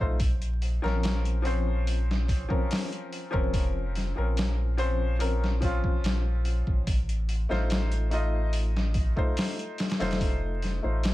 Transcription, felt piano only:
0.00 0.17 A3 medium
0.00 0.17 D#4 medium
0.00 0.18 F4 medium
0.00 0.18 C5 medium
0.82 1.40 F3 loud
0.82 1.40 C4 medium
0.82 1.40 C#4 medium
0.82 1.40 A#4 loud
1.42 2.44 F3 loud
1.42 2.44 C4 medium
1.42 2.45 C#4 medium
1.47 2.46 C5 loud
2.49 3.27 F3 medium
2.49 3.28 C4 medium
2.49 3.28 C#4 medium
2.49 3.29 A#4 medium
3.31 4.10 F3 medium
3.31 4.11 C4 medium
3.31 4.11 C#4 medium
3.31 4.11 A#4 loud
4.16 4.73 F3 medium
4.16 4.73 C4 medium
4.16 4.74 C#4 medium
4.16 4.74 A#4 medium
4.77 5.15 F3 loud
4.77 5.15 C4 medium
4.77 5.15 C#4 medium
4.77 5.16 C5 loud
5.19 5.55 F3 medium
5.19 5.56 C4 medium
5.19 5.56 C#4 medium
5.19 5.56 A#4 loud
5.60 6.84 F3 loud
5.60 6.84 C4 medium
5.60 6.85 C#4 medium
5.60 6.86 F4 loud
7.49 8.06 A3 loud
7.49 8.07 D#4 medium
7.49 8.07 F4 medium
7.49 8.07 C5 loud
8.10 9.11 A3 medium
8.10 9.11 D#4 medium
8.10 9.12 F4 medium
8.10 9.13 D#5 loud
9.16 9.95 A3 medium
9.16 9.95 D#4 medium
9.16 9.95 F4 medium
9.16 9.96 C5 loud
9.99 10.78 A3 loud
9.99 10.78 D#4 medium
9.99 10.79 F4 medium
9.99 10.79 C5 loud
10.82 11.13 A3 medium
10.82 11.13 D#4 medium
10.82 11.13 F4 medium
10.82 11.13 C5 medium

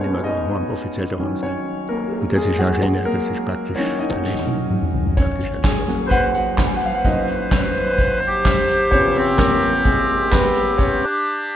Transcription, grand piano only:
0.00 1.21 B2 soft
0.00 1.21 G#3 medium
0.00 1.21 A#3 medium
0.00 1.21 B3 medium
0.00 0.24 C#4 medium
0.00 0.10 D#4 soft
0.00 1.21 G#4 medium
0.00 1.21 A#4 medium
0.00 1.21 B4 medium
0.00 0.26 C#5 medium
0.24 1.16 D#4 soft
0.24 1.14 D#5 medium
1.19 3.02 D#3 soft
1.19 2.59 F#3 soft
1.19 1.42 C#4 soft
1.43 1.87 C#4 medium
1.43 1.91 C#5 medium
1.89 2.33 A#3 medium
1.89 2.37 A#4 medium
2.36 2.59 G#3 medium
2.36 2.60 G#4 medium
2.59 3.04 F#3 medium
2.59 3.08 F#4 medium
3.05 3.73 A#3 medium
3.05 3.78 A#4 medium
3.76 4.43 D#3 soft
3.76 4.44 F#3 soft
3.76 3.99 C#4 medium
3.76 4.00 C#5 medium
3.99 4.90 D#4 medium
3.99 4.89 D#5 medium
4.46 4.68 D#3 soft
4.46 4.68 F#3 soft
4.46 4.68 C#4 soft
5.17 5.61 C#4 medium
5.17 5.65 C#5 medium
5.64 6.08 G#4 medium
5.64 6.07 G#5 medium
5.88 7.04 F#3 soft
5.88 7.04 A#3 soft
5.88 7.05 C#4 soft
6.11 6.33 F#4 medium
6.11 6.33 F#5 medium
6.35 6.67 F#4 medium
6.35 6.69 F#5 medium
6.67 6.77 G#5 medium
6.76 6.86 F#5 medium
6.85 6.95 F5 medium
6.95 7.04 F#5 medium
7.05 7.72 F#3 soft
7.05 7.72 A#3 soft
7.05 7.51 C#4 soft
7.05 7.49 D#4 medium
7.05 7.49 D#5 medium
7.52 7.96 C#4 soft
7.52 7.95 C#5 medium
8.91 10.75 C#3 soft
8.91 10.75 F3 soft
8.91 10.32 B3 medium
8.91 9.36 C#4 medium
8.91 9.35 C#5 medium
9.38 9.83 A#3 medium
9.38 9.86 A#4 medium
9.84 10.30 G#3 medium
9.84 10.28 G#4 medium
10.31 10.76 B3 medium
10.31 10.80 B4 medium
10.78 11.06 C#4 medium
10.78 11.06 C#5 medium

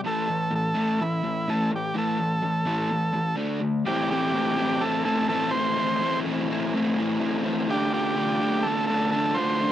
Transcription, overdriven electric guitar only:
0.04 0.26 A2 medium
0.04 0.27 E3 medium
0.04 0.27 A3 loud
0.27 0.49 A2 medium
0.27 0.50 E3 medium
0.50 0.73 A2 medium
0.50 0.73 E3 medium
0.75 0.98 A2 medium
0.75 0.98 E3 medium
0.75 0.99 A3 loud
1.00 1.21 A2 medium
1.00 1.22 E3 medium
1.24 1.45 A2 medium
1.24 1.45 E3 medium
1.48 1.70 A2 medium
1.48 1.71 E3 loud
1.48 1.71 A3 medium
1.71 1.93 A2 medium
1.71 1.93 E3 medium
1.94 2.17 A2 medium
1.94 2.17 E3 medium
1.94 2.18 A3 loud
2.18 2.40 A2 medium
2.18 2.40 E3 medium
2.42 2.64 A2 medium
2.42 2.64 E3 medium
2.65 2.89 A2 medium
2.65 2.89 E3 medium
2.65 2.89 A3 loud
2.91 3.12 A2 medium
2.91 3.13 E3 medium
3.13 3.35 A2 medium
3.13 3.36 E3 medium
3.36 3.59 D3 medium
3.36 3.59 A3 loud
3.36 3.60 D4 medium
3.60 3.83 D3 medium
3.60 3.83 A3 medium
3.85 4.09 A2 medium
3.85 4.10 E3 loud
3.85 4.11 A3 loud
3.85 4.11 C4 loud
3.85 4.12 E4 loud
4.10 4.31 A2 medium
4.10 4.33 E3 loud
4.10 4.33 A3 medium
4.10 4.33 C4 loud
4.10 4.34 E4 medium
4.32 4.56 A2 medium
4.32 4.56 E3 medium
4.32 4.56 A3 loud
4.32 4.58 C4 loud
4.32 4.59 E4 loud
4.56 4.78 A2 medium
4.56 4.79 E3 medium
4.56 4.80 A3 medium
4.56 4.81 C4 medium
4.56 4.81 E4 medium
4.79 5.02 A2 medium
4.79 5.04 E3 medium
4.79 5.05 A3 loud
4.79 5.05 C4 loud
4.79 5.05 E4 loud
5.04 5.28 A2 medium
5.04 5.29 E3 medium
5.04 5.30 A3 medium
5.04 5.30 C4 medium
5.04 5.31 E4 medium
5.29 5.52 A2 loud
5.29 5.53 E3 loud
5.29 5.55 A3 loud
5.29 5.54 C4 loud
5.29 5.55 E4 loud
5.54 5.75 A2 medium
5.54 5.76 E3 medium
5.54 5.77 A3 medium
5.54 5.77 C4 medium
5.54 5.78 E4 medium
5.76 6.00 A2 loud
5.76 6.01 E3 loud
5.76 6.02 A3 loud
5.76 6.02 C4 loud
5.76 6.03 E4 loud
6.01 6.24 A2 medium
6.01 6.25 E3 medium
6.01 6.26 A3 loud
6.01 6.27 C4 loud
6.01 6.27 E4 loud
6.25 6.48 A2 loud
6.25 6.49 E3 loud
6.25 6.50 A3 loud
6.25 6.50 C4 loud
6.25 6.51 E4 loud
6.50 6.72 A2 medium
6.50 6.72 E3 loud
6.50 6.73 A3 medium
6.50 6.74 C4 medium
6.50 6.74 E4 loud
6.73 6.95 A2 loud
6.73 6.96 E3 medium
6.73 6.97 A3 loud
6.73 6.97 C4 loud
6.73 6.98 E4 loud
6.96 7.18 A2 loud
6.96 7.18 E3 medium
6.96 7.20 A3 medium
6.96 7.19 C4 medium
6.96 7.20 E4 loud
7.19 7.42 A2 loud
7.19 7.42 E3 loud
7.19 7.44 A3 loud
7.19 7.44 C4 loud
7.19 7.44 E4 loud
7.43 7.66 A2 medium
7.43 7.67 E3 medium
7.43 7.69 A3 medium
7.43 7.67 C4 loud
7.43 7.68 E4 medium
7.69 7.91 D3 medium
7.69 7.92 A3 medium
7.69 7.93 D4 loud
7.69 7.94 F4 loud
7.91 8.14 D3 medium
7.91 8.15 A3 medium
7.91 8.17 D4 medium
7.91 8.16 F4 loud
8.15 8.40 D3 loud
8.15 8.42 A3 loud
8.15 8.42 D4 loud
8.15 8.42 F4 loud
8.41 8.63 D3 medium
8.41 8.65 A3 medium
8.41 8.66 D4 medium
8.41 8.66 F4 loud
8.64 8.88 D3 loud
8.64 8.90 A3 loud
8.64 8.89 D4 loud
8.64 8.89 F4 loud
8.89 9.11 D3 medium
8.89 9.13 A3 medium
8.89 9.13 D4 medium
8.89 9.13 F4 medium
9.12 9.35 D3 loud
9.12 9.37 A3 loud
9.12 9.36 D4 loud
9.12 9.37 F4 loud
9.36 9.58 D3 medium
9.36 9.60 A3 medium
9.36 9.60 D4 medium
9.36 9.60 F4 medium
9.59 9.71 D3 loud
9.59 9.71 A3 loud
9.59 9.71 D4 loud
9.59 9.71 F4 loud

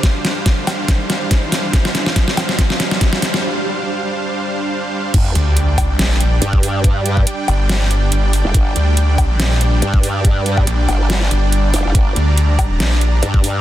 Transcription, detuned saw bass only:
5.35 5.79 D2 medium
5.79 5.98 C#2 medium
5.99 6.40 A#1 loud
7.48 8.10 G1 loud
8.12 8.43 G1 loud
8.76 9.38 D2 loud
9.40 9.81 A#1 medium
10.67 10.87 A#1 loud
11.31 11.72 G1 loud
12.16 12.78 D2 loud
12.80 13.21 A#1 loud

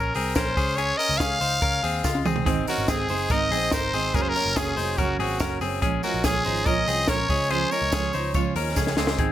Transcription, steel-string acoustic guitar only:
2.45 2.66 G#2 loud
2.45 2.67 D#3 medium
2.45 2.67 G#3 loud
2.45 2.67 C4 medium
2.45 2.65 D#4 medium
2.66 2.87 G#3 soft
2.66 2.88 C4 medium
2.66 2.88 D#4 medium
2.87 3.09 D#3 medium
2.87 3.09 G#3 medium
2.87 3.09 C4 medium
2.87 3.08 D#4 medium
3.09 3.30 G#3 soft
3.09 3.30 C4 medium
3.09 3.30 D#4 medium
3.30 3.51 G#2 medium
3.30 3.52 D#3 medium
3.30 3.52 G#3 medium
3.30 3.52 C4 medium
3.30 3.50 D#4 medium
3.51 3.72 G#3 medium
3.51 3.73 C4 medium
3.51 3.72 D#4 medium
3.72 3.93 D#3 medium
3.72 3.94 G#3 medium
3.72 3.94 C4 medium
3.72 3.92 D#4 medium
3.94 4.15 G#3 soft
3.94 4.15 C4 soft
3.94 4.15 D#4 medium
4.14 4.35 F#2 medium
4.14 4.36 C#3 medium
4.14 4.36 F#3 medium
4.14 4.35 A#3 medium
4.14 4.33 C#4 loud
4.34 4.56 F#3 soft
4.34 4.57 A#3 medium
4.34 4.56 C#4 medium
4.56 4.77 C#3 medium
4.56 4.78 F#3 medium
4.56 4.77 A#3 medium
4.56 4.75 C#4 medium
4.76 4.98 F#3 soft
4.76 4.99 A#3 soft
4.76 4.98 C#4 medium
4.98 5.20 F#2 medium
4.98 5.20 C#3 medium
4.98 5.20 F#3 medium
4.98 5.19 A#3 medium
4.98 5.17 C#4 medium
5.19 5.40 F#3 soft
5.19 5.41 A#3 soft
5.19 5.40 C#4 medium
5.40 5.61 C#3 medium
5.40 5.62 F#3 medium
5.40 5.61 A#3 medium
5.40 5.60 C#4 medium
5.61 5.82 F#3 soft
5.61 5.83 A#3 medium
5.61 5.82 C#4 medium
5.82 6.03 A#2 medium
5.82 6.04 F3 loud
5.82 6.03 G#3 loud
5.82 6.01 C#4 loud
6.02 6.23 F3 medium
6.02 6.24 G#3 medium
6.02 6.24 C#4 medium
6.23 6.45 A#2 medium
6.23 6.46 F3 medium
6.23 6.45 G#3 medium
6.23 6.43 C#4 medium
6.44 6.65 F3 soft
6.44 6.66 G#3 medium
6.44 6.66 C#4 medium
6.66 6.87 A#2 medium
6.66 6.88 F3 medium
6.66 6.87 G#3 medium
6.66 6.85 C#4 medium
6.86 7.07 F3 medium
6.86 7.08 G#3 medium
6.86 7.08 C#4 medium
7.07 7.29 A#2 medium
7.07 7.30 F3 medium
7.07 7.29 G#3 medium
7.07 7.28 C#4 medium
7.29 7.50 F3 soft
7.29 7.51 G#3 medium
7.29 7.50 C#4 medium
7.51 7.72 C#3 medium
7.51 7.72 F3 medium
7.51 7.71 G#3 medium
7.51 7.69 C#4 medium
7.71 7.92 F3 soft
7.71 7.93 G#3 medium
7.71 7.92 C#4 medium
7.92 8.14 C#3 medium
7.92 8.14 F3 medium
7.92 8.13 G#3 medium
7.92 8.11 C#4 medium
8.12 8.34 F3 soft
8.12 8.34 G#3 medium
8.12 8.34 C#4 medium
8.34 8.55 C#3 loud
8.34 8.56 F3 loud
8.34 8.55 G#3 loud
8.34 8.53 C#4 loud
8.54 8.75 F3 medium
8.54 8.76 G#3 medium
8.54 8.76 C#4 medium
8.76 8.97 C#3 medium
8.76 8.98 F3 medium
8.76 8.98 G#3 medium
8.76 8.96 C#4 medium
8.97 9.19 F3 medium
8.97 9.18 G#3 medium
8.97 9.19 C#4 medium
9.18 9.32 G#2 medium
9.18 9.32 D#3 loud
9.18 9.32 G#3 medium
9.18 9.32 C4 loud
9.18 9.32 D#4 loud

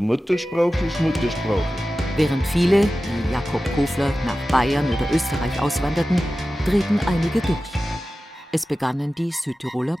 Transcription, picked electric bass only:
0.74 0.89 A1 medium
0.95 1.09 A1 medium
1.15 1.30 A1 medium
1.36 1.51 A1 medium
1.57 1.72 A1 medium
1.78 1.93 A1 medium
1.99 2.28 G1 medium
2.40 2.55 F1 medium
2.63 2.77 F1 medium
2.83 2.97 F1 medium
3.06 3.19 F1 medium
3.24 3.39 F1 medium
3.47 3.61 A1 medium
3.66 3.81 F1 medium
3.88 4.03 F1 medium
4.08 4.23 C2 medium
4.31 4.45 C2 medium
4.50 4.65 C2 medium
4.72 4.86 C2 loud
4.92 5.07 C2 medium
5.13 5.28 C2 medium
5.34 5.63 C2 medium
5.76 5.91 D2 medium
5.97 6.12 D2 medium
6.18 6.33 D2 medium
6.38 6.53 D2 medium
6.60 6.74 D2 medium
6.81 6.95 G2 medium
7.02 7.16 D2 medium
7.22 7.37 D2 medium
7.44 7.56 A1 medium
7.75 7.95 A1 medium

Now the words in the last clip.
Muttersprache ist Muttersprache. Während viele, wie Jakob Kofler, nach Bayern oder Österreich auswanderten, drehten einige durch. Es begannen die Südtiroler